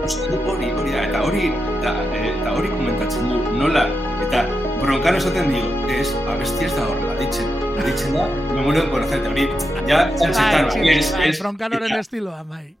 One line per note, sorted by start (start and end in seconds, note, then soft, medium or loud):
0.03 4.76 D#1 medium
0.03 4.75 F#3 medium
0.03 4.75 B3 medium
0.03 0.12 D#4 medium
0.03 9.50 G#4 medium
0.17 0.32 B4 medium
0.33 0.41 D#4 medium
0.48 0.62 F#4 medium
0.63 0.77 D#4 medium
0.77 0.92 G#4 loud
0.93 1.01 D#4 medium
1.08 1.22 B4 medium
1.22 1.31 D#4 medium
1.37 1.51 F#4 medium
1.52 1.66 D#4 medium
1.67 1.81 G#4 medium
1.82 1.90 D#4 medium
1.97 2.11 B4 medium
2.12 2.20 D#4 medium
2.26 2.40 F#4 medium
2.41 2.55 D#4 medium
2.56 2.70 G#4 loud
2.71 2.80 D#4 medium
2.86 3.00 B4 medium
3.01 3.09 D#4 medium
3.16 3.30 F#4 medium
3.31 3.45 D#4 medium
3.45 3.59 G#4 loud
3.60 3.69 D#4 medium
3.75 3.88 B4 medium
3.90 4.04 B4 medium
4.05 4.13 G#5 medium
4.19 4.34 B4 medium
4.35 4.49 F#4 medium
4.49 4.58 G#4 medium
4.64 4.78 D#4 loud
4.78 9.51 D#1 medium
4.78 11.25 C#3 medium
4.78 9.50 A#3 medium
4.78 4.93 C#4 medium
4.94 5.08 G#4 medium
5.09 5.17 C#4 medium
5.24 5.38 A#4 medium
5.39 5.47 C#4 medium
5.53 5.67 F4 medium
5.69 5.82 C#4 medium
5.83 5.97 G#4 loud
5.98 6.06 C#4 medium
6.13 6.27 A#4 medium
6.27 6.36 C#4 medium
6.42 6.56 F4 medium
6.57 6.71 C#4 medium
6.72 6.86 G#4 medium
6.87 6.95 C#4 medium
7.02 7.16 A#4 medium
7.16 7.25 C#4 medium
7.31 7.45 F4 medium
7.46 7.60 C#4 medium
7.61 7.75 G#4 loud
7.76 7.84 C#4 medium
7.90 8.05 A#4 medium
8.05 8.14 C#4 medium
8.20 8.34 F4 medium
8.35 8.49 C#4 medium
8.49 8.64 G#4 loud
8.65 8.73 C#4 medium
8.79 8.94 A#4 medium
8.94 9.03 C#4 medium
9.09 9.23 F4 medium
9.24 9.38 C#4 medium
9.39 9.53 G#4 loud
9.54 11.25 D#1 medium
9.54 11.25 F#3 medium
9.54 9.62 C#4 medium
9.54 11.25 D#4 medium
9.69 9.83 A#4 medium
9.84 9.92 C#4 medium
9.99 10.13 D#4 medium
10.14 10.28 C#4 medium
10.29 10.43 F#4 loud
10.44 10.52 C#4 medium
10.58 10.72 A#4 medium
10.73 10.82 C#4 medium
10.88 11.02 D#4 medium
11.03 11.17 C#4 medium
11.18 11.25 F#4 medium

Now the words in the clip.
uste hori, hori da, eta hori, eta, eh, eta hori komentatzen du, nola, eta bronkano esaten dio, ez, abesti ez da horrela, ditzen, ditzen da, me muero en conocerte, hori, ja, txantxetan, Bai, ez, bai, ez, bronkanoren eta- estiloa, bai.